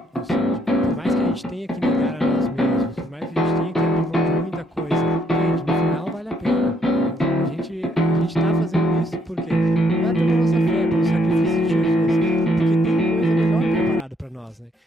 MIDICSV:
0, 0, Header, 1, 3, 480
1, 0, Start_track
1, 0, Tempo, 384369
1, 368, Time_signature, 4, 2, 24, 8
1, 17487, End_track
2, 0, Start_track
2, 0, Title_t, "Clean electric guitar"
2, 0, Program_c, 0, 27
2, 370, Note_on_c, 0, 45, 83
2, 371, Note_on_c, 0, 55, 92
2, 379, Note_on_c, 0, 59, 81
2, 383, Note_on_c, 0, 61, 88
2, 659, Note_off_c, 0, 61, 0
2, 660, Note_off_c, 0, 59, 0
2, 669, Note_off_c, 0, 55, 0
2, 676, Note_off_c, 0, 45, 0
2, 842, Note_on_c, 0, 45, 79
2, 846, Note_on_c, 0, 55, 96
2, 849, Note_on_c, 0, 59, 97
2, 854, Note_on_c, 0, 61, 100
2, 1130, Note_off_c, 0, 61, 0
2, 1135, Note_off_c, 0, 59, 0
2, 1139, Note_off_c, 0, 55, 0
2, 1151, Note_off_c, 0, 45, 0
2, 1313, Note_on_c, 0, 45, 94
2, 1318, Note_on_c, 0, 55, 91
2, 1326, Note_on_c, 0, 59, 98
2, 1327, Note_on_c, 0, 61, 95
2, 1619, Note_off_c, 0, 61, 0
2, 1624, Note_off_c, 0, 59, 0
2, 1627, Note_off_c, 0, 45, 0
2, 1629, Note_off_c, 0, 55, 0
2, 2277, Note_on_c, 0, 45, 78
2, 2284, Note_on_c, 0, 55, 84
2, 2287, Note_on_c, 0, 59, 91
2, 2293, Note_on_c, 0, 61, 99
2, 2575, Note_off_c, 0, 61, 0
2, 2578, Note_off_c, 0, 59, 0
2, 2579, Note_off_c, 0, 55, 0
2, 2588, Note_off_c, 0, 45, 0
2, 2756, Note_on_c, 0, 45, 79
2, 2757, Note_on_c, 0, 55, 81
2, 2762, Note_on_c, 0, 59, 86
2, 2766, Note_on_c, 0, 61, 84
2, 3054, Note_off_c, 0, 61, 0
2, 3062, Note_off_c, 0, 59, 0
2, 3067, Note_off_c, 0, 45, 0
2, 3067, Note_off_c, 0, 55, 0
2, 3225, Note_on_c, 0, 45, 85
2, 3232, Note_on_c, 0, 55, 90
2, 3236, Note_on_c, 0, 59, 98
2, 3239, Note_on_c, 0, 61, 102
2, 3526, Note_off_c, 0, 61, 0
2, 3530, Note_off_c, 0, 59, 0
2, 3532, Note_off_c, 0, 55, 0
2, 3541, Note_off_c, 0, 45, 0
2, 4199, Note_on_c, 0, 52, 77
2, 4204, Note_on_c, 0, 56, 84
2, 4210, Note_on_c, 0, 62, 89
2, 4213, Note_on_c, 0, 66, 93
2, 4496, Note_off_c, 0, 66, 0
2, 4504, Note_off_c, 0, 62, 0
2, 4508, Note_off_c, 0, 52, 0
2, 4510, Note_off_c, 0, 56, 0
2, 4688, Note_on_c, 0, 52, 91
2, 4692, Note_on_c, 0, 56, 92
2, 4699, Note_on_c, 0, 62, 84
2, 4701, Note_on_c, 0, 66, 93
2, 4983, Note_off_c, 0, 66, 0
2, 4986, Note_off_c, 0, 62, 0
2, 4992, Note_off_c, 0, 52, 0
2, 4994, Note_off_c, 0, 56, 0
2, 5169, Note_on_c, 0, 52, 83
2, 5173, Note_on_c, 0, 56, 89
2, 5178, Note_on_c, 0, 62, 95
2, 5181, Note_on_c, 0, 66, 105
2, 5470, Note_off_c, 0, 66, 0
2, 5471, Note_off_c, 0, 62, 0
2, 5472, Note_off_c, 0, 52, 0
2, 5474, Note_off_c, 0, 56, 0
2, 6130, Note_on_c, 0, 52, 85
2, 6134, Note_on_c, 0, 56, 87
2, 6140, Note_on_c, 0, 62, 98
2, 6147, Note_on_c, 0, 66, 88
2, 6431, Note_off_c, 0, 66, 0
2, 6432, Note_off_c, 0, 52, 0
2, 6433, Note_off_c, 0, 62, 0
2, 6434, Note_off_c, 0, 56, 0
2, 6614, Note_on_c, 0, 52, 91
2, 6618, Note_on_c, 0, 56, 84
2, 6622, Note_on_c, 0, 62, 98
2, 6626, Note_on_c, 0, 66, 107
2, 6907, Note_off_c, 0, 66, 0
2, 6914, Note_off_c, 0, 52, 0
2, 6915, Note_off_c, 0, 56, 0
2, 6918, Note_off_c, 0, 62, 0
2, 7091, Note_on_c, 0, 52, 96
2, 7100, Note_on_c, 0, 56, 85
2, 7104, Note_on_c, 0, 62, 105
2, 7112, Note_on_c, 0, 66, 112
2, 7392, Note_off_c, 0, 52, 0
2, 7393, Note_off_c, 0, 66, 0
2, 7396, Note_off_c, 0, 56, 0
2, 7398, Note_off_c, 0, 62, 0
2, 8056, Note_on_c, 0, 45, 79
2, 8067, Note_on_c, 0, 55, 86
2, 8070, Note_on_c, 0, 59, 106
2, 8077, Note_on_c, 0, 61, 88
2, 8339, Note_off_c, 0, 61, 0
2, 8344, Note_off_c, 0, 59, 0
2, 8349, Note_off_c, 0, 55, 0
2, 8353, Note_off_c, 0, 45, 0
2, 8525, Note_on_c, 0, 45, 82
2, 8536, Note_on_c, 0, 55, 80
2, 8538, Note_on_c, 0, 59, 88
2, 8544, Note_on_c, 0, 61, 98
2, 8821, Note_off_c, 0, 61, 0
2, 8827, Note_off_c, 0, 45, 0
2, 8828, Note_off_c, 0, 59, 0
2, 8833, Note_off_c, 0, 55, 0
2, 8995, Note_on_c, 0, 50, 94
2, 8999, Note_on_c, 0, 54, 91
2, 9005, Note_on_c, 0, 60, 92
2, 9007, Note_on_c, 0, 64, 104
2, 9288, Note_off_c, 0, 64, 0
2, 9292, Note_off_c, 0, 60, 0
2, 9295, Note_off_c, 0, 54, 0
2, 9301, Note_off_c, 0, 50, 0
2, 9948, Note_on_c, 0, 52, 94
2, 9952, Note_on_c, 0, 56, 87
2, 9954, Note_on_c, 0, 62, 90
2, 9966, Note_on_c, 0, 66, 93
2, 10248, Note_off_c, 0, 66, 0
2, 10254, Note_off_c, 0, 62, 0
2, 10257, Note_off_c, 0, 52, 0
2, 10259, Note_off_c, 0, 56, 0
2, 10434, Note_on_c, 0, 52, 91
2, 10441, Note_on_c, 0, 56, 82
2, 10445, Note_on_c, 0, 62, 94
2, 10452, Note_on_c, 0, 66, 94
2, 10722, Note_off_c, 0, 66, 0
2, 10731, Note_off_c, 0, 62, 0
2, 10733, Note_off_c, 0, 56, 0
2, 10740, Note_off_c, 0, 52, 0
2, 10915, Note_on_c, 0, 52, 88
2, 10918, Note_on_c, 0, 56, 101
2, 10925, Note_on_c, 0, 62, 89
2, 10928, Note_on_c, 0, 66, 110
2, 11211, Note_off_c, 0, 66, 0
2, 11216, Note_off_c, 0, 62, 0
2, 11221, Note_off_c, 0, 52, 0
2, 11222, Note_off_c, 0, 56, 0
2, 11870, Note_on_c, 0, 45, 78
2, 11883, Note_on_c, 0, 52, 81
2, 12148, Note_off_c, 0, 45, 0
2, 12154, Note_off_c, 0, 52, 0
2, 12187, Note_on_c, 0, 45, 70
2, 12193, Note_on_c, 0, 52, 81
2, 12339, Note_off_c, 0, 45, 0
2, 12342, Note_off_c, 0, 52, 0
2, 12360, Note_on_c, 0, 45, 73
2, 12360, Note_on_c, 0, 54, 87
2, 12633, Note_off_c, 0, 45, 0
2, 12633, Note_off_c, 0, 54, 0
2, 12672, Note_on_c, 0, 45, 66
2, 12682, Note_on_c, 0, 52, 81
2, 12822, Note_off_c, 0, 45, 0
2, 12827, Note_off_c, 0, 52, 0
2, 12836, Note_on_c, 0, 45, 86
2, 12841, Note_on_c, 0, 52, 96
2, 13112, Note_off_c, 0, 45, 0
2, 13114, Note_off_c, 0, 52, 0
2, 13146, Note_on_c, 0, 45, 69
2, 13146, Note_on_c, 0, 52, 82
2, 13300, Note_off_c, 0, 45, 0
2, 13300, Note_off_c, 0, 52, 0
2, 13321, Note_on_c, 0, 45, 88
2, 13330, Note_on_c, 0, 54, 86
2, 13595, Note_off_c, 0, 45, 0
2, 13600, Note_off_c, 0, 54, 0
2, 13623, Note_on_c, 0, 45, 74
2, 13631, Note_on_c, 0, 52, 67
2, 13779, Note_off_c, 0, 45, 0
2, 13783, Note_off_c, 0, 52, 0
2, 13805, Note_on_c, 0, 45, 82
2, 13811, Note_on_c, 0, 52, 82
2, 14078, Note_off_c, 0, 45, 0
2, 14081, Note_off_c, 0, 52, 0
2, 14110, Note_on_c, 0, 45, 70
2, 14121, Note_on_c, 0, 52, 76
2, 14263, Note_off_c, 0, 45, 0
2, 14269, Note_off_c, 0, 52, 0
2, 14285, Note_on_c, 0, 45, 67
2, 14298, Note_on_c, 0, 54, 92
2, 14559, Note_off_c, 0, 45, 0
2, 14566, Note_off_c, 0, 54, 0
2, 14605, Note_on_c, 0, 45, 72
2, 14610, Note_on_c, 0, 52, 82
2, 14752, Note_off_c, 0, 45, 0
2, 14754, Note_off_c, 0, 52, 0
2, 14778, Note_on_c, 0, 45, 79
2, 14782, Note_on_c, 0, 52, 96
2, 15046, Note_off_c, 0, 45, 0
2, 15048, Note_off_c, 0, 52, 0
2, 15088, Note_on_c, 0, 45, 79
2, 15095, Note_on_c, 0, 52, 90
2, 15234, Note_off_c, 0, 45, 0
2, 15238, Note_off_c, 0, 52, 0
2, 15251, Note_on_c, 0, 45, 88
2, 15256, Note_on_c, 0, 54, 86
2, 15524, Note_off_c, 0, 45, 0
2, 15527, Note_off_c, 0, 54, 0
2, 15562, Note_on_c, 0, 45, 76
2, 15564, Note_on_c, 0, 52, 79
2, 15712, Note_off_c, 0, 45, 0
2, 15713, Note_off_c, 0, 52, 0
2, 15735, Note_on_c, 0, 45, 77
2, 15739, Note_on_c, 0, 52, 92
2, 16007, Note_off_c, 0, 45, 0
2, 16009, Note_off_c, 0, 52, 0
2, 16041, Note_on_c, 0, 45, 78
2, 16047, Note_on_c, 0, 52, 78
2, 16193, Note_off_c, 0, 45, 0
2, 16196, Note_off_c, 0, 52, 0
2, 16216, Note_on_c, 0, 45, 76
2, 16223, Note_on_c, 0, 54, 81
2, 16488, Note_off_c, 0, 45, 0
2, 16492, Note_off_c, 0, 54, 0
2, 16515, Note_on_c, 0, 45, 67
2, 16521, Note_on_c, 0, 52, 77
2, 16670, Note_off_c, 0, 45, 0
2, 16674, Note_off_c, 0, 52, 0
2, 16698, Note_on_c, 0, 45, 85
2, 16703, Note_on_c, 0, 52, 95
2, 16971, Note_off_c, 0, 45, 0
2, 16973, Note_off_c, 0, 52, 0
2, 16997, Note_on_c, 0, 45, 80
2, 17003, Note_on_c, 0, 52, 76
2, 17145, Note_off_c, 0, 45, 0
2, 17156, Note_off_c, 0, 52, 0
2, 17160, Note_on_c, 0, 45, 76
2, 17171, Note_on_c, 0, 54, 83
2, 17443, Note_off_c, 0, 45, 0
2, 17448, Note_off_c, 0, 54, 0
2, 17487, End_track
3, 0, Start_track
3, 0, Title_t, "Muted clean electric guitar strokes"
3, 196, Note_on_c, 9, 29, 51
3, 321, Note_off_c, 9, 29, 0
3, 674, Note_on_c, 9, 29, 61
3, 799, Note_off_c, 9, 29, 0
3, 1145, Note_on_c, 9, 29, 54
3, 1270, Note_off_c, 9, 29, 0
3, 1634, Note_on_c, 9, 29, 51
3, 1759, Note_off_c, 9, 29, 0
3, 1800, Note_on_c, 9, 29, 47
3, 1925, Note_off_c, 9, 29, 0
3, 2115, Note_on_c, 9, 29, 56
3, 2240, Note_off_c, 9, 29, 0
3, 2590, Note_on_c, 9, 29, 53
3, 2715, Note_off_c, 9, 29, 0
3, 3069, Note_on_c, 9, 29, 50
3, 3193, Note_off_c, 9, 29, 0
3, 3541, Note_on_c, 9, 29, 52
3, 3666, Note_off_c, 9, 29, 0
3, 3717, Note_on_c, 9, 29, 48
3, 3842, Note_off_c, 9, 29, 0
3, 4019, Note_on_c, 9, 29, 51
3, 4144, Note_off_c, 9, 29, 0
3, 4511, Note_on_c, 9, 29, 53
3, 4636, Note_off_c, 9, 29, 0
3, 4998, Note_on_c, 9, 29, 55
3, 5123, Note_off_c, 9, 29, 0
3, 5485, Note_on_c, 9, 29, 58
3, 5610, Note_off_c, 9, 29, 0
3, 5656, Note_on_c, 9, 29, 50
3, 5781, Note_off_c, 9, 29, 0
3, 5963, Note_on_c, 9, 29, 59
3, 6088, Note_off_c, 9, 29, 0
3, 6446, Note_on_c, 9, 29, 54
3, 6571, Note_off_c, 9, 29, 0
3, 6922, Note_on_c, 9, 29, 65
3, 7047, Note_off_c, 9, 29, 0
3, 7408, Note_on_c, 9, 29, 61
3, 7533, Note_off_c, 9, 29, 0
3, 7578, Note_on_c, 9, 29, 53
3, 7703, Note_off_c, 9, 29, 0
3, 7881, Note_on_c, 9, 29, 50
3, 8006, Note_off_c, 9, 29, 0
3, 8354, Note_on_c, 9, 29, 52
3, 8479, Note_off_c, 9, 29, 0
3, 8836, Note_on_c, 9, 29, 59
3, 8961, Note_off_c, 9, 29, 0
3, 9303, Note_on_c, 9, 29, 56
3, 9428, Note_off_c, 9, 29, 0
3, 9472, Note_on_c, 9, 29, 49
3, 9596, Note_off_c, 9, 29, 0
3, 9785, Note_on_c, 9, 29, 53
3, 9909, Note_off_c, 9, 29, 0
3, 10263, Note_on_c, 9, 29, 57
3, 10388, Note_off_c, 9, 29, 0
3, 10737, Note_on_c, 9, 29, 59
3, 10861, Note_off_c, 9, 29, 0
3, 11226, Note_on_c, 9, 29, 56
3, 11351, Note_off_c, 9, 29, 0
3, 11396, Note_on_c, 9, 29, 53
3, 11521, Note_off_c, 9, 29, 0
3, 11710, Note_on_c, 9, 29, 48
3, 11835, Note_off_c, 9, 29, 0
3, 17487, End_track
0, 0, End_of_file